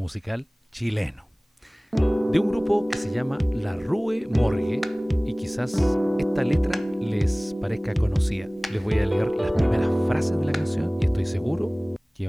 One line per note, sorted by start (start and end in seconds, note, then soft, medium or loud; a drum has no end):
1.93 4.29 A3 medium
1.93 4.30 D4 medium
1.97 4.31 F#4 medium
1.97 4.33 G4 medium
1.97 kick loud
2.02 4.34 B4 medium
2.93 finger snap loud
3.40 kick medium
4.33 5.77 A3 medium
4.33 5.75 D4 soft
4.33 5.78 F#4 soft
4.33 5.79 G4 soft
4.33 kick medium
4.38 5.79 B4 medium
4.83 finger snap loud
5.11 kick medium
5.74 9.53 G3 medium
5.74 9.54 D4 medium
5.78 8.12 E4 medium
5.78 8.13 F#4 medium
5.78 kick loud
5.83 8.15 B4 medium
6.53 kick medium
6.73 finger snap loud
7.21 kick medium
7.96 kick medium
8.16 kick medium
8.64 finger snap loud
8.91 9.11 E4 medium
8.91 9.11 A4 medium
8.91 kick medium
9.11 9.38 F#4 medium
9.11 9.38 B4 medium
9.39 9.85 A4 medium
9.39 9.84 D5 medium
9.55 11.96 F#2 medium
9.55 11.96 A3 medium
9.55 11.96 C4 medium
9.59 11.96 E4 medium
9.59 11.95 F#4 medium
9.59 kick loud
9.64 11.95 B4 medium
10.54 finger snap loud
11.02 kick medium